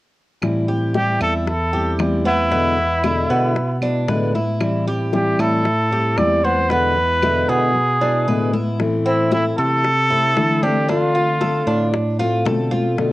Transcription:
0.41 A2 E3 G3 C4 E4, high bongo, high conga, claves
0.68 G3 C4 E4 G4, high conga
0.94 E3 G3 C4 E4 G4, high bongo, high conga
1.20 E2 E4 A4, high conga, claves
1.47 A4, muted steel-string acoustic guitar stroke, high bongo, high conga
1.73 G3 C4 E4 G4, high conga
1.99 E2 E3 G3 C4 E4, high bongo, low bongo, high conga, claves
2.25 G3 B3 C4 E4, high conga
2.51 B2 D3 G#3 B3 E4, high bongo, high conga
2.78 G#3, high bongo, high conga
3.04 B2 D3 G#3 B3 E4, high bongo, high conga, claves
3.30 B2 B3, high bongo, high conga
3.56 muted steel-string acoustic guitar stroke, high bongo, high conga
3.82 B2 G#3 B3 D4 E4, high bongo, high conga, claves
4.08 A2 B2 D3 G#3 B3 E4 B4, high bongo, low bongo, high conga
4.34 G#3 B3 E4, high conga
4.60 E3 G3 C4 E4, high bongo, high conga, claves
4.86 G3 C4 E4 G4, high conga
5.12 E3 G3 C4 E4 G4, high bongo, high conga
5.39 A2 E4 A4, high conga, claves
5.65 muted steel-string acoustic guitar stroke, high bongo, high conga
5.91 G3 C4 E4 G4, high conga
6.17 E2 E3 G3 C4 E4 D5, high bongo, low bongo, high conga, claves
6.44 G3 B3 C4 E4 C5, high conga
6.70 B2 D3 G#3 B3 E4 B4, high bongo, high conga
6.95 G#3 B3 E4, high bongo, high conga
7.22 B2 D3 G#3 B3 E4, high bongo, high conga, claves
7.49 B2 B3 G#4, high bongo, high conga
7.74 muted steel-string acoustic guitar stroke, high conga
8.01 B2 G#3 B3 D4 E4, high conga
8.27 A2 B2 D3 G#3 B3 E4 B4, high conga
8.53 G#3 B3 E4, high conga
8.79 E3 A3 C4 E4, high bongo, high conga
9.06 C4 E4, high conga
9.31 E3 A3 C4 E4, high bongo, high conga
9.58 C3 A4, high conga
9.84 muted steel-string acoustic guitar stroke, high bongo, high conga
10.10 A3 C4 E4, high conga
10.36 D3 E3 A3 C4 E4, high bongo, low bongo, high conga
10.63 A3 C4 D4 E4 G4, high conga
10.88 D3 A3 C4 D4 F4, high bongo, high conga
11.15 F4, high bongo, high conga
11.41 D3 A3 C4 F4 A4, high bongo, high conga
11.67 A2 D4, high bongo, high conga
11.93 muted steel-string acoustic guitar stroke, high bongo, high conga
12.19 A3 C4 F4, high bongo, high conga
12.45 B2 D3 A3 C4 F4 A4, high bongo, low bongo, high conga
12.71 A3 C4 F4, high conga
12.97 B2 D3 A3 B3 F4, high bongo, high conga

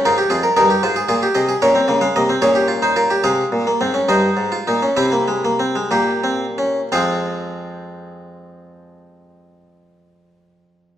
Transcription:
0.06 G#2 D#4 F4 A#4
0.18 G4
0.30 F2 F4 G#4
0.44 A#4
0.57 G2 D#4 G#4 A#4
0.70 G4
0.83 G#2 F4 C5
0.96 G#4
1.08 A#2 F4 G#4
1.22 G4
1.34 C3 G#4 D#5
1.48 G#4
1.62 A#2 C#4 A#4 C#5
1.75 C4
1.88 C#3 A#3
2.01 G#3 F5
2.16 C3 A#3 D#5
2.29 C4
2.42 A#2 C#4 G#4 C#5
2.55 G4
2.68 F4
2.82 D#4 C5
2.96 F4 A#4
3.10 G4
3.24 C3 G#3 G#4 F5
3.52 A#2
3.67 A#3
3.81 G#2 C4
3.94 C#4
4.09 G2 D#4 C5 D#5
4.37 G#2
4.52 F4
4.67 A#2 D#4
4.82 C#4
4.97 C3 C4 E4 E5
5.12 A#3
5.28 G#3
5.45 A#3
5.60 C4
5.76 G#3
5.91 A#2 A#3 G4
6.24 C4
6.58 C#4
6.92 F2 F3 G#3 C4 G#4 F5

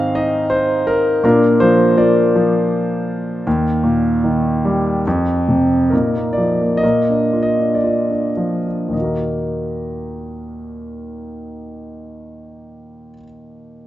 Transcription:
Already playing: G#2 D#3 C4 G#4 C5 D#5 F5
0.15 D#4 D#5
0.50 C5
0.87 A#4
1.24 A#2 D4 F4 A#4
1.60 F3 C5
1.97 A#3 F4 A#4 D5
2.35 F3
3.47 D#2
3.84 A#2
4.24 D#3
4.65 G3
5.07 F2
5.48 C3
5.90 A#2 D#4 A#4
6.16 A#3
6.33 D5
6.38 F3
6.61 A#3
6.77 D#5
6.83 A#2 A#4
7.10 D4
7.33 F4
7.42 D#5
7.59 D4
7.75 D5
7.84 F4
8.10 D4
8.37 F3
8.66 D4
8.88 D#2 A#2
8.93 D#3 D#5
8.98 A#3 F#4
9.04 A#4

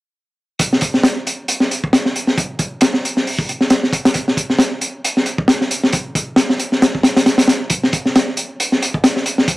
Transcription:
0.59 kick, closed hi-hat
0.73 snare
0.81 kick, closed hi-hat
0.94 snare
1.03 snare, closed hi-hat
1.27 closed hi-hat
1.48 closed hi-hat
1.60 snare
1.71 closed hi-hat
1.84 kick
1.93 snare, closed hi-hat
2.05 snare
2.16 closed hi-hat
2.27 snare
2.38 kick, closed hi-hat
2.59 kick, closed hi-hat
2.81 snare, closed hi-hat
2.94 snare
3.05 closed hi-hat
3.17 snare
3.27 open hi-hat
3.39 kick
3.49 closed hi-hat
3.61 snare
3.70 snare, closed hi-hat
3.83 snare
3.93 kick, closed hi-hat
4.05 snare, closed hi-hat
4.14 kick, closed hi-hat
4.28 snare
4.37 kick, closed hi-hat
4.50 snare
4.59 snare, closed hi-hat
4.81 closed hi-hat
5.05 closed hi-hat
5.17 snare
5.26 closed hi-hat
5.38 kick
5.48 snare, closed hi-hat
5.61 snare
5.71 closed hi-hat
5.83 snare
5.92 kick, closed hi-hat
6.15 kick, closed hi-hat
6.36 snare, closed hi-hat
6.50 snare
6.60 closed hi-hat
6.72 snare
6.82 snare, closed hi-hat
6.95 kick
7.03 snare, closed hi-hat
7.17 snare, closed hi-hat
7.26 snare, closed hi-hat
7.38 snare, closed hi-hat
7.48 snare, closed hi-hat
7.70 kick, closed hi-hat
7.83 snare
7.93 kick, closed hi-hat
8.06 snare
8.16 snare, closed hi-hat
8.37 closed hi-hat
8.60 closed hi-hat
8.72 snare
8.82 closed hi-hat
8.94 kick
9.04 snare, closed hi-hat
9.16 snare
9.26 closed hi-hat
9.38 snare
9.48 kick, closed hi-hat

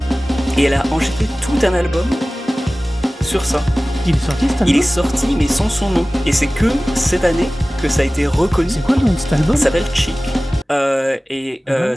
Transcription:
Already playing: C2 C4 D#4 F4 G4 A#4 C5 F5
0.10 snare, open hi-hat
0.29 C2, snare, open hi-hat
0.38 snare, open hi-hat
0.47 C2, snare, open hi-hat
0.56 snare, open hi-hat
0.65 A#1, open hi-hat
0.76 kick
0.84 snare, open hi-hat
0.93 snare
1.01 snare, open hi-hat
1.11 open hi-hat
1.20 C4 D#4 G4 A#4 C5, kick, open hi-hat
1.29 snare
1.38 open hi-hat
1.48 snare
1.57 snare, open hi-hat
1.66 closed hi-hat
1.75 C2
1.93 open hi-hat, swell
2.12 snare, open hi-hat
2.21 snare, open hi-hat
2.31 open hi-hat
2.48 snare, open hi-hat
2.57 snare, open hi-hat
2.66 A#1 C#4 F4 G#4 A#4 C#5 F5, kick, open hi-hat
2.85 open hi-hat
3.03 snare, open hi-hat
3.21 A#1, kick, open hi-hat
3.31 snare
3.40 open hi-hat
3.50 snare
3.57 A#1, open hi-hat
3.68 kick
3.76 snare, open hi-hat
3.86 snare
3.94 snare, open hi-hat
4.05 closed hi-hat
4.13 C#4 F4 G#4 A#4 C#5, kick, open hi-hat
4.22 snare
4.31 open hi-hat
4.41 snare
4.49 snare, open hi-hat
4.58 closed hi-hat
4.68 A#1, kick, open hi-hat
4.77 snare
4.86 open hi-hat
5.04 snare, open hi-hat
5.13 F1, snare, open hi-hat
5.22 snare, open hi-hat
5.32 closed hi-hat
5.40 kick, open hi-hat
5.50 snare, open hi-hat
5.58 G#1 C4 D#4 G4 G#4 C5, kick, open hi-hat
5.76 open hi-hat
5.95 snare, open hi-hat
6.14 G#1, snare, open hi-hat
6.32 G#1, kick, open hi-hat
6.42 snare
6.50 D#1, open hi-hat
6.60 kick
6.69 snare, open hi-hat
6.79 snare
6.87 snare, open hi-hat
6.96 snare, open hi-hat
7.05 C4 D#4 G4 G#4 C5, kick, open hi-hat
7.15 snare
7.24 open hi-hat
7.33 snare
7.42 snare, open hi-hat
7.52 closed hi-hat
7.60 G#1, kick, open hi-hat
7.70 snare
7.78 open hi-hat
7.88 snare
7.96 C2, kick, open hi-hat
8.07 snare
8.16 open hi-hat
8.33 D#1, kick, open hi-hat
8.51 F1 C4 D#4 F4 G#4 C5, kick, open hi-hat
8.71 open hi-hat
8.89 snare, open hi-hat
9.06 F1, kick, open hi-hat
9.16 snare
9.25 open hi-hat
9.35 snare
9.43 F1, open hi-hat
9.53 kick
9.62 snare, open hi-hat
9.70 snare
9.79 snare, open hi-hat
9.90 closed hi-hat
9.98 C4 D#4 F4 G#4 C5, kick, open hi-hat
10.07 snare
10.16 open hi-hat
10.27 snare
10.35 snare, open hi-hat
10.44 closed hi-hat
10.53 F1, kick, open hi-hat

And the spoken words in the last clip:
et elle a enregistré tout un album sur ça. Il est sorti cet Il album est sorti, mais sans son nom. Et c'est que cette année que ça a été reconnu. C'est quoi le nom de cet album? Ça s'appelle Chic. Euh, et euh, Mhm.